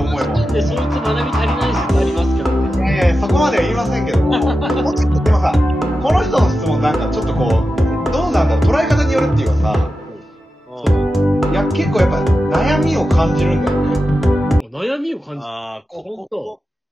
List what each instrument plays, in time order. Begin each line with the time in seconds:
Already playing: analog synth bass D2, analog synth pad A3 D4 E4 D5
0.21 analog synth bass D2, snare, closed hi-hat
0.35 mid tom
0.49 analog synth bass D2, closed hi-hat
0.63 mid tom
0.77 analog synth bass D2, clap, closed hi-hat
0.91 clap
1.05 analog synth bass D2, clap, closed hi-hat
1.19 clap
1.33 analog synth bass D2, clap, closed hi-hat
1.47 clap
1.61 analog synth bass B1, clap, closed hi-hat
1.75 clap
1.89 analog synth bass C2, analog synth pad E3 G3 C4 E4, analog polysynth C4 E4 G4, kick, closed hi-hat, crash
2.17 analog synth bass C2, closed hi-hat
2.45 analog synth bass C2, snare, closed hi-hat
2.73 analog synth bass C2, closed hi-hat
2.87 mid tom
3.02 analog synth bass C2, kick, closed hi-hat
3.29 analog synth bass C2, analog polysynth C4 E4 F#4, kick, closed hi-hat
3.57 analog synth bass A1, snare, closed hi-hat
3.85 analog synth bass C2, analog polysynth C4 E4 G4, closed hi-hat
4.14 analog synth bass D2, analog synth pad D3 F#3 A3 F#4, analog polysynth D4 F#4 A4, kick, closed hi-hat
4.42 analog synth bass D2, closed hi-hat
4.70 analog synth bass D2, snare, closed hi-hat
4.98 analog synth bass D2, closed hi-hat
5.11 mid tom
5.26 analog synth bass D2, kick, closed hi-hat
5.54 analog synth bass D2, analog polysynth D4 F#4 C5, kick, closed hi-hat
5.82 analog synth bass B1, snare, closed hi-hat
6.10 analog synth bass G1, analog polysynth D4 F#4 A4, kick, closed hi-hat
6.38 analog synth bass A1, analog synth pad C3 E3 E4, analog polysynth C4 E4 A4, kick, closed hi-hat
6.66 analog synth bass A1, closed hi-hat
6.94 analog synth bass A1, snare, closed hi-hat
7.22 analog synth bass A1, closed hi-hat
7.36 mid tom
7.50 analog synth bass A1, kick, closed hi-hat
7.78 analog synth bass A1, analog polysynth C4 E4 C5, kick, closed hi-hat
8.06 analog synth bass E1, snare, closed hi-hat
8.34 analog synth bass D2, analog synth pad D3 E4, analog polysynth D4 E4 A4, closed hi-hat
8.62 kick, closed hi-hat
8.90 analog synth bass D2, kick, closed hi-hat, mid tom
9.18 analog synth bass D2, snare, closed hi-hat
9.32 mid tom
9.46 analog synth bass D2, closed hi-hat
9.60 mid tom
9.74 kick, snare
10.86 analog synth bass G1, analog synth pad D3 G3 B3 G4, analog polysynth B3 D4 G4 B4, kick, closed hi-hat
11.15 analog synth bass G1, closed hi-hat
11.43 analog synth bass G1, snare, closed hi-hat
11.71 analog synth bass G1, closed hi-hat
11.84 mid tom
11.99 analog synth bass G1, analog polysynth B3 D4 G4 B4, kick, closed hi-hat
12.27 analog synth bass G1, kick, closed hi-hat
12.55 analog synth bass E1, snare, closed hi-hat
12.83 analog synth bass F#1, closed hi-hat
13.11 analog synth bass G1, analog synth pad G3 G4, analog polysynth B3 D4 G4 B4, kick, closed hi-hat
13.39 analog synth bass G1, closed hi-hat
13.67 analog synth bass G1, snare, closed hi-hat
13.95 analog synth bass G1, closed hi-hat
14.09 mid tom
14.23 analog synth bass G1, analog polysynth B3 D4 G4 B4, kick, closed hi-hat
14.51 analog synth bass G1, kick, closed hi-hat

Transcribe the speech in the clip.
思いも。個人でそいつ学び足りない説ありますけどねい。やいや、そこまでは言いませんけども。でもさ、この人の質問なんかちょっとこう、どうなんだろう、捉え方によるっていうかさ、うん。いや、結構やっぱ悩みを感じるんだよね。悩みを感じああ、こ本当こ、